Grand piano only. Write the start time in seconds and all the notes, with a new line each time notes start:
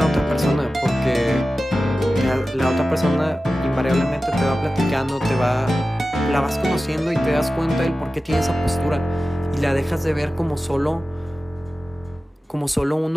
0.00 D2
0.85 C2
1.72 G1
2.59 F2
3.45 C2
4.32 G1
5.21 A1
6.13 D2
7.16 C2
8.31 F1